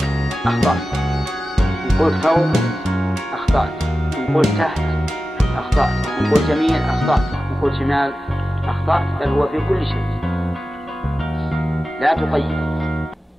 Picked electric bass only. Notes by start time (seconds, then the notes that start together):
Already playing: C#2
0.45 A#2
0.61 F2
0.92 C#2
1.58 F#2
1.89 F#2
2.36 D#3
2.53 A#2
2.85 F#2
3.49 D#2
3.81 D#2
4.28 C#3
4.44 G#2
4.76 D#2
5.40 B1
5.72 B1
6.20 G#2
6.36 D#2
6.69 B1
7.32 F#1
7.64 F#1
8.28 F#1
9.25 C#2
9.58 G#1
10.23 F2
11.04 C#2
11.19 D#2
11.51 D#2
12.17 D#2